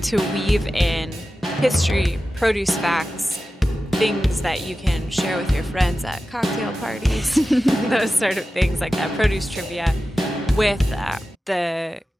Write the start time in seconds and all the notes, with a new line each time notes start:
0.18 snare, closed hi-hat, tambourine
0.49 kick, closed hi-hat
0.80 kick, closed hi-hat
1.12 closed hi-hat
1.43 snare
1.59 high tom
1.74 mid tom
1.90 floor tom
2.05 kick, closed hi-hat
2.37 closed hi-hat
2.68 snare, closed hi-hat, tambourine
3.00 closed hi-hat
3.31 closed hi-hat
3.62 kick, closed hi-hat
3.93 snare, closed hi-hat, tambourine
4.24 kick, open hi-hat
4.55 closed hi-hat
4.87 kick, closed hi-hat
5.18 snare, closed hi-hat, tambourine
5.49 kick, closed hi-hat
5.81 kick, closed hi-hat
6.12 closed hi-hat
6.43 snare, closed hi-hat, tambourine
6.74 open hi-hat
7.05 kick, closed hi-hat
7.37 closed hi-hat
7.68 snare, closed hi-hat, tambourine
8.00 closed hi-hat
8.31 closed hi-hat
8.62 kick, closed hi-hat
8.92 snare, closed hi-hat, tambourine
9.24 kick, open hi-hat
9.55 closed hi-hat
9.87 kick, closed hi-hat
10.18 snare, closed hi-hat, tambourine
10.49 kick, closed hi-hat
10.80 kick, closed hi-hat
11.12 closed hi-hat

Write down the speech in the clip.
to weave in history, produce facts, things that you can share with your friends at cocktail parties, those sort of things like that, produce trivia, with uh, the